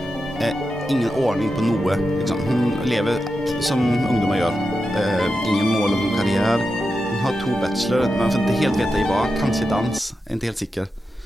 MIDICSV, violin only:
0, 0, Header, 1, 2, 480
1, 0, Start_track
1, 0, Key_signature, -2, "minor"
1, 0, Tempo, 693642
1, 1210, Time_signature, 3, 2, 24, 8
1, 2183, Tempo, 667408
1, 3143, Tempo, 691244
1, 4583, Tempo, 708383
1, 6023, Tempo, 761421
1, 6840, End_track
2, 0, Start_track
2, 0, Title_t, "Violin"
2, 0, Program_c, 0, 40
2, 0, Note_on_c, 0, 74, 38
2, 251, Note_on_c, 0, 78, 44
2, 261, Note_off_c, 0, 74, 0
2, 484, Note_on_c, 0, 75, 38
2, 495, Note_off_c, 0, 78, 0
2, 730, Note_on_c, 0, 74, 35
2, 740, Note_off_c, 0, 75, 0
2, 962, Note_on_c, 0, 72, 40
2, 973, Note_off_c, 0, 74, 0
2, 1209, Note_off_c, 0, 72, 0
2, 1211, Note_on_c, 0, 70, 42
2, 1589, Note_on_c, 0, 69, 39
2, 1600, Note_off_c, 0, 70, 0
2, 1703, Note_on_c, 0, 67, 44
2, 1713, Note_off_c, 0, 69, 0
2, 1944, Note_on_c, 0, 69, 42
2, 1954, Note_off_c, 0, 67, 0
2, 2183, Note_on_c, 0, 70, 46
2, 2193, Note_off_c, 0, 69, 0
2, 2420, Note_on_c, 0, 74, 46
2, 2431, Note_off_c, 0, 70, 0
2, 2545, Note_on_c, 0, 79, 45
2, 2556, Note_off_c, 0, 74, 0
2, 2652, Note_off_c, 0, 79, 0
2, 2656, Note_on_c, 0, 78, 53
2, 3384, Note_on_c, 0, 81, 48
2, 3394, Note_off_c, 0, 78, 0
2, 3627, Note_on_c, 0, 84, 55
2, 3638, Note_off_c, 0, 81, 0
2, 3872, Note_on_c, 0, 86, 58
2, 3882, Note_off_c, 0, 84, 0
2, 4105, Note_on_c, 0, 84, 56
2, 4115, Note_off_c, 0, 86, 0
2, 4346, Note_on_c, 0, 82, 58
2, 4356, Note_off_c, 0, 84, 0
2, 4817, Note_on_c, 0, 81, 58
2, 4827, Note_off_c, 0, 82, 0
2, 5066, Note_on_c, 0, 79, 52
2, 5076, Note_off_c, 0, 81, 0
2, 5307, Note_off_c, 0, 79, 0
2, 5537, Note_on_c, 0, 75, 50
2, 5992, Note_off_c, 0, 75, 0
2, 6019, Note_on_c, 0, 81, 65
2, 6250, Note_on_c, 0, 79, 49
2, 6259, Note_off_c, 0, 81, 0
2, 6368, Note_on_c, 0, 75, 45
2, 6378, Note_off_c, 0, 79, 0
2, 6491, Note_on_c, 0, 74, 41
2, 6500, Note_off_c, 0, 75, 0
2, 6840, Note_off_c, 0, 74, 0
2, 6840, End_track
0, 0, End_of_file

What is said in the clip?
eh, ingen ordning på noe. Liksom. Hun lever som ungdommer gjør. Eh, ingen mål om noen karriere. Hun har to bachelor, men får ikke helt vite i hva. Kanskje dans, jeg er ikke helt sikker.